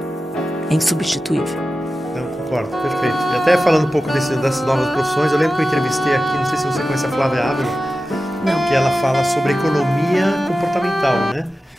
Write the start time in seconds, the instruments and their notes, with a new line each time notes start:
Already playing: grand piano E3 G#3 A#3 C#4 F#4
0.34 grand piano E3 G#3 A#3 C#4 F#4
1.36 grand piano E3 G#3 A#3 C#4 G#4
1.55 grand piano E3 G#3 A#3 C#4 G#4
2.04 grand piano A#4 F#5
2.24 grand piano G#4 E5
2.38 grand piano E4 C#5
2.72 grand piano E4 C5, tenor saxophone F#4
2.91 grand piano C#4 A#4
3.04 grand piano D#3 A3 C4 D4 F#4
4.05 grand piano D#3 A3 C4 D4 F#4, tenor saxophone D4
4.36 tenor saxophone D4
4.42 tenor saxophone C4
4.75 tenor saxophone D4
4.95 tenor saxophone F#4
5.43 tenor saxophone F#4
5.74 grand piano D#3 A3 C4 D4 F#4
6.75 grand piano D#3 A3 C4 D4 A4, tenor saxophone D4
7.11 tenor saxophone C4
7.42 grand piano D#3 A3 C4 D4 F#4, tenor saxophone D4
7.64 tenor saxophone F#4
8.10 grand piano G3 A3 B3 D4 F4
8.47 tenor saxophone F4
9.14 tenor saxophone F4
9.45 grand piano G3 A3 B3 D4 F4, tenor saxophone G4
9.81 tenor saxophone F4
10.14 tenor saxophone D4
10.48 tenor saxophone F4
10.82 tenor saxophone G4
11.13 grand piano G3 A#3 C4 D4 D#4